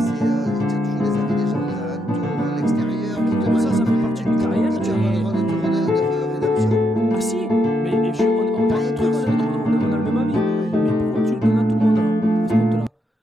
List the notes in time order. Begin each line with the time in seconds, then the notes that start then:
Already playing: F3 A#3 D4
0.06 D3
0.20 F3 A#3 D4
0.46 G#3 C4 F4
0.60 D3
1.00 G#3 C4 F4
1.14 D3
1.29 G#3 C4 F4
1.54 F3 B3 D4
1.68 G2
2.08 F3 B3 D4
2.23 D3
2.37 F3 B3 D4
2.62 G3 A#3 D#4
2.77 C3
3.16 G3 A#3 D#4
3.31 G2
3.46 G3 A#3 D#4
3.70 G3 A#3 D#4
3.86 C3 G3 A#3 D#4
4.25 G3 A#3 D#4
4.40 G2
4.54 G3 A#3 D#4
4.80 G3 C4 E4
4.94 A2
5.33 G3 C4 E4
5.48 E3
5.62 G3 C4 E4
5.87 C4 F#4 A4
6.02 D3
6.41 C4 F#4 A4
6.56 A2
6.70 C4 F#4 A4
6.95 A#3 F4 A4
7.11 G3
7.50 A#3 F4 A4
7.64 D3
7.91 A#3 F4 A4
8.19 G3 A#3 F4 A4
8.57 A#3 F4 A4
8.72 D3
8.98 A#3 F4 A4
9.26 C3 D#3 A#3 D4
9.65 D#3 A#3 D4
9.80 G2
10.06 D#3 A#3 D4
10.34 F3 A3 D#4 G4
10.73 A3 D#4 G4
10.88 C3
11.15 A3 D#4 G4
11.41 A#2 A3 D4 F4
11.80 A3 D4 F4
11.95 F3
12.22 A3 D4 F4
12.50 A#2 A3 D4 F4